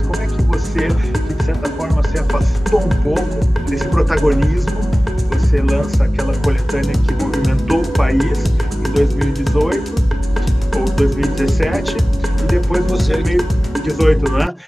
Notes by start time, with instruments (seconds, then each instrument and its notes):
Already playing: 808-style bass G#1, analog synth pad B3 F#4 G#4 D#5
0.03 shaker
0.14 cross-stick, muted conga, shaker
0.28 high conga, shaker
0.39 kalimba B3, kick, djembe bass, shaker
0.53 cross-stick, djembe slap, muted conga, shaker
0.64 kalimba G#3, djembe tone, low conga, shaker
0.78 cross-stick, high conga, low conga, shaker
0.89 kalimba G#3, kick, djembe slap, djembe tone, shaker
1.04 kalimba F#4, shaker
1.15 kalimba D#4, kick, cross-stick, shaker
1.29 muted conga, djembe tone, shaker
1.40 kalimba B3, kick, cross-stick, high conga, shaker
1.54 djembe slap, high conga, djembe tone
1.65 kalimba C#4, cross-stick, shaker
1.79 muted conga, djembe tone, shaker
1.90 808-style bass F#1, analog synth pad E3 F#4 C#5, kalimba G#3, kick, shaker
2.04 cross-stick
2.16 muted conga, shaker
2.30 cross-stick, djembe slap, high conga, shaker
2.41 kalimba B3, kick, shaker
2.55 djembe slap, muted conga, shaker
2.66 kalimba G#3, cross-stick, low conga, shaker
2.80 high conga, low conga, shaker
2.91 kalimba G#3, kick, cross-stick, muted conga, djembe tone, high conga, shaker
3.05 kalimba F#4
3.16 kalimba D#4, cross-stick, djembe slap, djembe tone, high conga, low conga, shaker
3.31 muted conga, shaker
3.42 kalimba B3, kick, shaker
3.56 cross-stick, djembe tone, high conga
3.67 808-style bass E1, kalimba C#4, djembe bass, shaker
3.81 cross-stick, muted conga, djembe tone, shaker
3.91 808-style bass F#1, kalimba G#3, kick, djembe bass, shaker
4.07 shaker
4.17 cross-stick, muted conga, shaker
4.32 djembe slap, high conga, shaker
4.42 kalimba B3, kick, cross-stick, djembe bass, shaker
4.57 djembe slap, muted conga, shaker
4.67 kalimba G#3, cross-stick, djembe tone, low conga, shaker
4.82 high conga, low conga, shaker
4.93 kalimba G#3, kick, muted conga, djembe slap, djembe tone, shaker
5.07 kalimba F#4, cross-stick, shaker
5.18 kalimba F#4, kick, shaker
5.32 808-style bass B1, kalimba D#4, cross-stick, muted conga, djembe tone, shaker
5.43 kalimba G#3, kick, high conga, shaker
5.57 djembe slap, high conga, djembe tone
5.68 kalimba G#3, cross-stick, shaker
5.83 muted conga, djembe tone, shaker
5.93 808-style bass G#1, kalimba G#3, analog synth pad G#3 D#4 F#4 B4, kick, closed hi-hat, shaker
6.19 cross-stick, muted conga, shaker
6.33 djembe slap, high conga, shaker
6.44 kalimba B3, kick, cross-stick, closed hi-hat, shaker
6.58 closed hi-hat, muted conga, djembe slap, shaker
6.69 kalimba G#3, cross-stick, low conga, shaker
6.83 closed hi-hat, high conga, low conga, shaker
6.94 kalimba G#3, kick, closed hi-hat, muted conga, djembe tone, high conga, shaker
7.08 kalimba F#4, cross-stick, closed hi-hat
7.19 kalimba D#4, djembe slap, high conga, djembe tone, low conga, shaker
7.34 cross-stick, closed hi-hat, muted conga, shaker
7.45 kalimba G#3, kick, closed hi-hat, shaker
7.59 closed hi-hat, djembe tone, high conga
7.70 808-style bass F#1, kalimba C#4, cross-stick, djembe bass, shaker
7.84 closed hi-hat, muted conga, djembe tone, shaker
7.95 808-style bass G#1, kalimba G#3, kick, cross-stick, closed hi-hat, djembe bass, shaker
8.10 shaker
8.20 cross-stick, muted conga, shaker
8.34 closed hi-hat, high conga, shaker
8.45 kalimba B3, kick, closed hi-hat, djembe bass, shaker
8.60 cross-stick, closed hi-hat, muted conga, djembe slap, shaker
8.70 kalimba G#3, djembe tone, low conga, shaker
8.85 cross-stick, closed hi-hat, high conga, low conga, shaker
8.96 kalimba G#3, kick, closed hi-hat, muted conga, djembe slap, djembe tone, shaker
9.10 kalimba F#4, closed hi-hat, shaker
9.21 kalimba D#4, kick, cross-stick, shaker
9.36 closed hi-hat, muted conga, djembe tone, shaker
9.46 kalimba G#3, kick, cross-stick, closed hi-hat, high conga, shaker
9.60 closed hi-hat, djembe slap, high conga, djembe tone
9.72 kalimba C#4, cross-stick, shaker
9.86 closed hi-hat, muted conga, djembe tone, shaker
9.97 808-style bass F#1, analog synth pad E3 B3 F#4 C#5, kalimba G#3, kick, closed hi-hat, shaker
10.11 cross-stick
10.23 muted conga, shaker
10.36 cross-stick, djembe slap, high conga, shaker
10.47 kalimba B3, kick, closed hi-hat, shaker
10.61 closed hi-hat, djembe slap, muted conga, shaker
10.73 kalimba G#3, cross-stick, low conga, shaker
10.87 closed hi-hat, high conga, low conga, shaker
10.97 kalimba G#3, kick, cross-stick, closed hi-hat, muted conga, high conga, djembe tone, shaker
11.12 kalimba F#4, closed hi-hat
11.23 kalimba D#4, cross-stick, djembe slap, high conga, djembe tone, low conga, shaker
11.38 closed hi-hat, muted conga, shaker
11.48 kalimba G#3, kick, closed hi-hat, shaker
11.62 cross-stick, closed hi-hat, high conga, djembe tone
11.73 808-style bass E1, kalimba C#4, djembe bass, shaker
11.87 cross-stick, closed hi-hat, muted conga, djembe tone, shaker
11.99 808-style bass F#1, kalimba G#3, kick, closed hi-hat, djembe bass, shaker
12.13 closed hi-hat, shaker
12.24 cross-stick, muted conga, shaker
12.38 closed hi-hat, djembe slap, high conga, shaker
12.49 kalimba B3, kick, cross-stick, closed hi-hat, djembe bass, shaker
12.63 closed hi-hat, muted conga, djembe slap, shaker
12.74 kalimba G#3, cross-stick, djembe tone, low conga, shaker
12.89 closed hi-hat, high conga, low conga, shaker
12.99 kalimba G#3, kick, closed hi-hat, djembe slap, muted conga, djembe tone, shaker
13.14 kalimba F#4, cross-stick, closed hi-hat, shaker
13.25 kalimba D#4, kick, shaker
13.39 cross-stick, closed hi-hat, muted conga, djembe tone, shaker
13.50 kalimba G#3, kick, closed hi-hat, high conga, shaker
13.64 closed hi-hat, djembe slap, high conga, djembe tone, shaker
13.75 kalimba C#4, cross-stick, shaker
13.89 closed hi-hat, muted conga, djembe tone, shaker
14.00 808-style bass G#1, kalimba G#3, analog synth pad G#3 D#4 B4, kick, closed hi-hat, shaker
14.26 cross-stick, muted conga, shaker
14.39 djembe slap, high conga, shaker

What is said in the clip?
Como é que você, que de certa forma se afastou um pouco desse protagonismo, você lança aquela coletânea que movimentou o país em 2018 ou 2017, e depois você 18. meio 18, né?